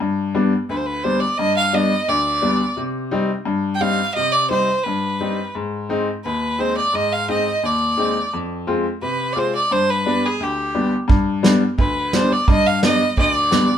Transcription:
0.00 upright piano G2
0.35 upright piano G3 B3 D4
0.69 upright piano D2, violin B4
0.76 violin C5
0.86 violin B4
1.03 upright piano G3 B3 D4, violin C5
1.20 violin D5
1.37 upright piano G2, violin D#5
1.57 violin F5
1.73 upright piano G3 B3 D4, violin D#5
2.08 upright piano D2, violin D5
2.42 upright piano G3 B3 D4
2.77 upright piano C3
3.11 upright piano G3 C4 D#4
3.45 upright piano G2
3.75 violin G5
3.81 upright piano G3 C4 D#4, violin F5
4.14 upright piano C3, violin D#5
4.32 violin D5
4.50 upright piano G3 C4 D#4, violin C5
4.83 upright piano G2, violin B4
5.20 upright piano G3 C4 D#4
5.55 upright piano G#2
5.89 upright piano G#3 C4 D#4
6.24 upright piano D#2, violin B4
6.59 upright piano G#3 C4 D#4, violin C5
6.77 violin D5
6.93 upright piano G#2, violin D#5
7.13 violin F5
7.28 upright piano G#3 C4 D#4, violin D#5
7.63 upright piano D#2, violin D5
7.97 upright piano G#3 C4 D#4
8.33 upright piano F2
8.67 upright piano G#3 C4 F4
9.02 upright piano C3, violin B4
9.32 upright piano G#3 C4 F4, violin D5
9.38 violin C5
9.55 violin D5
9.71 upright piano G2, violin C5
9.90 violin B4
10.06 upright piano G3 B3 D4
10.26 violin G#4
10.40 upright piano D2, violin G4
10.75 upright piano G3 B3 D4
11.08 upright piano G2, kick
11.43 upright piano G3 B3 D4, snare
11.78 upright piano D2, violin B4, kick
12.13 upright piano G3 B3 D4, violin C5, snare
12.32 violin D5
12.48 upright piano G2, violin D#5, kick
12.66 violin F5
12.83 upright piano G3 B3 D4, violin D#5, snare
13.17 upright piano D2, violin D#5, kick
13.30 violin D5
13.51 upright piano G3 B3 D4, snare

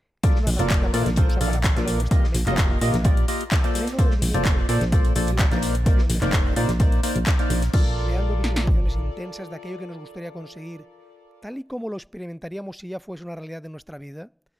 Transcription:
0.23 synth stab A#3 F4 A4 A#4 D5, kick, closed hi-hat
0.36 snare
0.47 fm bass A#1, open hi-hat
0.59 fm bass F1, synth stab A#3 F4 A4 A#4 D5, closed hi-hat
0.70 kick, snare, clap, closed hi-hat
0.94 fm bass A#2, synth stab A#3 F4 A4 A#4 D5, snare, closed hi-hat, open hi-hat
1.06 fm bass A#1, snare, closed hi-hat
1.16 synth stab A#3 F4 A4 A#4 C5, kick, closed hi-hat
1.29 closed hi-hat
1.41 fm bass A#1, synth stab A#3 F4 A4 A#4 D5, closed hi-hat, open hi-hat
1.53 closed hi-hat
1.64 kick, snare, clap, closed hi-hat
1.76 fm bass A#1, synth stab A#3 F4 A4 A#4 D5, snare, closed hi-hat
1.88 closed hi-hat, open hi-hat
2.00 closed hi-hat
2.11 synth stab A#3 F4 G4 A#4 D#5, kick, closed hi-hat
2.24 snare
2.34 fm bass A#1, snare, closed hi-hat, open hi-hat
2.46 fm bass F1, synth stab A#3 F4 G4 A#4 D#5, clap, closed hi-hat
2.57 kick, snare, clap, closed hi-hat
2.81 fm bass A#2, synth stab A#3 F4 G4 A#4 D#5, closed hi-hat, open hi-hat
2.94 fm bass A#1, snare, closed hi-hat
3.04 synth stab A#3 F4 G4 A#4 D5, kick, closed hi-hat
3.17 closed hi-hat
3.28 synth stab A#3 F4 G4 A#4 D#5, closed hi-hat, open hi-hat
3.41 closed hi-hat
3.51 kick, snare, clap, closed hi-hat
3.64 synth stab A#3 F4 A4 C5 D5, closed hi-hat
3.75 closed hi-hat, open hi-hat
3.87 snare, closed hi-hat
3.99 synth stab A#3 F4 A4 C5 D5, kick, closed hi-hat
4.11 snare
4.22 fm bass A#1, open hi-hat
4.34 fm bass F1, synth stab A#3 F4 A4 C5 D5, closed hi-hat
4.45 kick, snare, clap, closed hi-hat
4.69 fm bass A#2, synth stab A#3 F4 A4 C5 D5, snare, closed hi-hat, open hi-hat
4.81 fm bass A#1, snare, closed hi-hat
4.92 synth stab A#3 F4 A4 C5 D5, kick, closed hi-hat
5.05 closed hi-hat
5.15 fm bass A#1, synth stab A#3 F4 A4 C5 D5, closed hi-hat, open hi-hat
5.27 closed hi-hat
5.38 kick, snare, clap, closed hi-hat
5.51 fm bass A#1, synth stab A#3 D#4 A#4 C5 D5, snare, closed hi-hat
5.62 closed hi-hat, open hi-hat
5.75 closed hi-hat
5.86 synth stab A#3 D#4 A#4 C5 D5, kick, closed hi-hat
5.98 snare
6.09 fm bass A#1, snare, closed hi-hat, open hi-hat
6.22 fm bass F1, synth stab A#3 D#4 A#4 C5 D5, clap, closed hi-hat
6.32 kick, snare, clap, closed hi-hat
6.56 fm bass A#2, synth stab A#3 D#4 A#4 C5 D5, closed hi-hat, open hi-hat
6.68 fm bass A#1, snare, closed hi-hat
6.80 synth stab A#3 D#4 A#4 C5 D5, kick, closed hi-hat
6.92 closed hi-hat
7.03 synth stab A#3 D#4 A#4 C5 D5, closed hi-hat, open hi-hat
7.16 fm bass A#1, closed hi-hat
7.26 kick, snare, clap, closed hi-hat
7.39 synth stab A#3 D#4 A#4 C5 D5, closed hi-hat
7.50 fm bass A#1, closed hi-hat, open hi-hat
7.62 snare, closed hi-hat
7.74 fm bass A#1, synth stab F4 A4 A#4 D5, kick, crash
8.44 snare
8.56 snare
8.67 kick

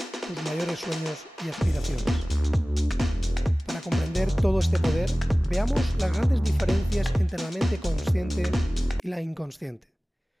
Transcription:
0.00 snare, open hi-hat, shaker
0.14 snare, closed hi-hat, shaker
0.23 kick, snare, shaker
0.37 snare, closed hi-hat
0.46 detuned saw bass E1, snare, open hi-hat, shaker
0.60 snare, closed hi-hat, shaker
0.69 kick, snare, shaker
0.83 snare
0.92 snare, open hi-hat, shaker
1.06 detuned saw bass E2, snare, closed hi-hat, shaker
1.38 snare
1.52 snare
1.61 detuned saw bass E1, kick, crash, shaker
1.75 closed hi-hat
1.84 open hi-hat, shaker
1.98 detuned saw bass E1, closed hi-hat, shaker
2.07 kick, snare, shaker
2.21 closed hi-hat
2.30 detuned saw bass D2, open hi-hat, shaker
2.44 closed hi-hat, shaker
2.53 detuned saw bass D2, kick, shaker
2.77 open hi-hat, shaker
2.91 detuned saw bass E1, finger snap, closed hi-hat, shaker
3.00 kick, snare, shaker
3.23 detuned saw bass E1, open hi-hat, shaker
3.37 finger snap, closed hi-hat, shaker
3.46 kick, shaker
3.60 closed hi-hat
3.69 snare, open hi-hat, shaker
3.83 closed hi-hat, shaker
3.92 kick, snare, shaker
4.06 closed hi-hat
4.15 detuned saw bass E1, open hi-hat, shaker
4.29 detuned saw bass F#1, closed hi-hat, shaker
4.38 kick, shaker
4.61 detuned saw bass E2, open hi-hat, shaker
4.75 finger snap, closed hi-hat, shaker
4.84 detuned saw bass E1, kick, snare, shaker
5.07 open hi-hat, shaker
5.21 finger snap, closed hi-hat, shaker
5.30 detuned saw bass E1, kick, shaker
5.44 closed hi-hat
5.53 open hi-hat, shaker
5.67 detuned saw bass E1, closed hi-hat, shaker
5.76 kick, snare, shaker
5.91 closed hi-hat
6.00 detuned saw bass D2, open hi-hat, shaker
6.14 closed hi-hat, shaker
6.23 detuned saw bass D2, kick, shaker
6.46 open hi-hat, shaker
6.60 detuned saw bass E1, finger snap, closed hi-hat, shaker
6.69 kick, snare, shaker
6.92 detuned saw bass E1, open hi-hat, shaker
7.06 finger snap, closed hi-hat, shaker
7.15 kick, shaker
7.29 closed hi-hat
7.38 snare, open hi-hat, shaker
7.52 closed hi-hat, shaker
7.61 kick, snare, shaker
7.75 closed hi-hat
7.84 detuned saw bass E1, open hi-hat, shaker
7.98 detuned saw bass D2, closed hi-hat, shaker
8.07 kick, shaker
8.21 detuned saw bass D2
8.30 open hi-hat, shaker
8.44 finger snap, closed hi-hat, shaker
8.53 detuned saw bass E1, kick, snare, shaker
8.76 open hi-hat, shaker
8.91 finger snap, closed hi-hat, shaker

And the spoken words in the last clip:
tus mayores sueños y aspiraciones. Para comprender todo este poder, veamos las grandes diferencias entre la mente consciente y la inconsciente,